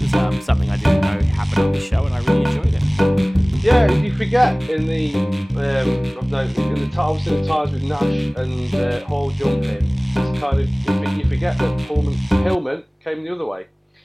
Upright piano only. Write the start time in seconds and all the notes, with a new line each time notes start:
0.13 D#4 G4 C5
0.85 D#4 G4 D5
1.56 D4 G4 B4
2.27 D4 G4 B4
2.98 D4 G4 B4
3.70 D4 G4 B4
4.43 D#4 G4 C5
5.14 D#4 G4 C5
5.85 D#4 G4 B4
6.57 D#4 G4 C5
7.29 D4 G4 B4
8.00 D4 G4 B4
8.72 D4 G4 D5
9.44 D4 G4 B4
10.16 D#4 G4 C5
10.87 D#4 G4 C5
11.59 D#4 G4 C5
12.31 D#4 G4 C5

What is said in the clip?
was um, something I didn't know happened on this show, and I really enjoyed it. Yeah, you forget in the um, I've noticed in the obviously the times with Nash and uh, Hall jumping, this kind of if you forget that Pullman Pillman came the other way,